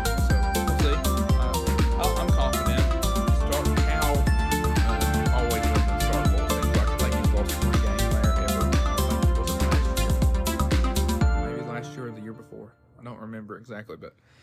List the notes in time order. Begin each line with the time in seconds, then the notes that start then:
Already playing: G3 C4 F4 C5
0.05 A1 A#4 F5 F6, open hi-hat, shaker
0.18 G3, kick, closed hi-hat, high bongo, shaker
0.30 D2 G3 G5 G6, kick, closed hi-hat, shaker
0.43 G3, closed hi-hat
0.55 G3 F4 A4 C5, open hi-hat, high bongo, high conga, shaker
0.67 D2 G3, closed hi-hat, high woodblock, shaker
0.79 G3 E5 E6, kick, snare, closed hi-hat, high bongo, shaker
0.92 F4, closed hi-hat, high woodblock
1.04 D2 G3 F4 C5 D5 D6, open hi-hat, high bongo, shaker
1.17 G3, closed hi-hat, high conga, shaker
1.29 D2 G4 C5 C6, kick, closed hi-hat, shaker
1.42 G3, closed hi-hat, high bongo
1.54 A#4 A#5, open hi-hat, low conga, shaker
1.67 D2 G3, snare, closed hi-hat, high bongo, shaker
1.79 A#4, kick, snare, closed hi-hat, high conga, high woodblock, shaker
1.91 G3, closed hi-hat, high bongo
2.03 A1 A4 C5 C6, open hi-hat, shaker
2.16 G3, closed hi-hat, shaker
2.28 D2 G3 D5 D6, kick, closed hi-hat, high bongo, shaker
2.41 G3, closed hi-hat
2.53 F4 E5 E6, open hi-hat, high bongo, high conga, shaker
2.66 D2 G3, closed hi-hat, high woodblock, shaker
2.78 G3 F4 C5, kick, snare, closed hi-hat, shaker
2.91 E4, closed hi-hat, high woodblock
3.03 A1 G3 D5 D6, open hi-hat, shaker
3.15 G3, closed hi-hat, high bongo, high conga, shaker
3.27 D2 D3 D4 F4 A4, kick, closed hi-hat, shaker
3.40 A3, closed hi-hat
3.52 snare, open hi-hat, high bongo, shaker
3.65 D2 A3, closed hi-hat, shaker
3.77 A4 F5 F6, kick, snare, closed hi-hat, high bongo, high conga, high woodblock, shaker
3.90 A3, closed hi-hat
4.02 A1 A4, open hi-hat, shaker
4.14 A3, kick, closed hi-hat, high bongo, shaker
4.26 D2 A3 A5 A6, kick, closed hi-hat, shaker
4.39 A3, closed hi-hat, high bongo
4.51 F3 D4 A4, open hi-hat, high conga, shaker
4.64 D2 A3, closed hi-hat, high bongo, high woodblock, shaker
4.76 A3 G5 G6, kick, snare, closed hi-hat, shaker
4.89 F4, closed hi-hat, high woodblock
5.01 D2 F3 A3 D4 A4, open hi-hat, high bongo, shaker
5.13 A3, closed hi-hat, high conga, shaker
5.26 D2 A4 F5 F6, kick, closed hi-hat, high bongo, shaker
5.38 D4, closed hi-hat
5.50 open hi-hat, high bongo, low conga, shaker
5.63 D2 D4, snare, closed hi-hat, shaker
5.75 C5, kick, snare, closed hi-hat, high conga, high woodblock, shaker
5.88 D4, closed hi-hat, high bongo
6.00 A1 D5, open hi-hat, shaker
6.13 D4, closed hi-hat, high bongo, shaker
6.25 D2 D4 E5 E6, kick, closed hi-hat, shaker
6.37 D4, closed hi-hat, high bongo
6.49 F3 D4 A4 C5 D5 D6, open hi-hat, high conga, shaker
6.63 D2 D4, closed hi-hat, high woodblock, shaker
6.75 D4, kick, snare, closed hi-hat, high bongo, shaker
6.87 A4, closed hi-hat, high woodblock
6.99 D2 G3 D4 F4 C5, open hi-hat, high bongo, shaker
7.12 D4, closed hi-hat, high conga, shaker
7.24 D2 G3 C4 D4, kick, closed hi-hat, shaker
7.37 G3, closed hi-hat
7.49 snare, open hi-hat, shaker
7.62 D2 G3, closed hi-hat, high bongo, shaker
7.74 F4 D5 D6, kick, snare, closed hi-hat, high conga, high woodblock, shaker
7.86 G3, closed hi-hat, high bongo
7.99 A1 G4, open hi-hat, shaker
8.11 G3, kick, closed hi-hat, high bongo, shaker
8.24 D2 G3 E5 E6, kick, closed hi-hat, shaker
8.36 G3, closed hi-hat
8.48 G3 F4 C5, open hi-hat, high bongo, high conga, shaker
8.61 D2 G3, closed hi-hat, high woodblock, shaker
8.73 G3 D5 D6, kick, snare, closed hi-hat, high bongo, shaker
8.86 D4, closed hi-hat, high woodblock
8.98 D2 G3 F4 C5 C6, open hi-hat, high bongo, shaker
9.10 G3, closed hi-hat, high conga, shaker
9.23 D2 F4, kick, closed hi-hat, shaker
9.35 G3, closed hi-hat, high bongo
9.47 open hi-hat, low conga, shaker
9.60 D2 G3, snare, closed hi-hat, high bongo, shaker
9.72 A4, kick, snare, closed hi-hat, high conga, high woodblock, shaker
9.85 G3, closed hi-hat, high bongo
9.97 A1 F4, open hi-hat, shaker
10.10 G3, kick, closed hi-hat, shaker
10.22 D2 G3, kick, closed hi-hat, high bongo, shaker
10.35 G3, closed hi-hat
10.46 E4, open hi-hat, high bongo, high conga, shaker
10.59 D2 G3, closed hi-hat, high woodblock, shaker
10.71 G3 F4 C5, kick, snare, closed hi-hat, high bongo, shaker
10.84 C4, closed hi-hat, high woodblock
10.96 D2 G3, open hi-hat, shaker
11.08 G3, closed hi-hat, high bongo, high conga, shaker
11.21 D2 D3 F3 D4 F4 A4 F5 F6, kick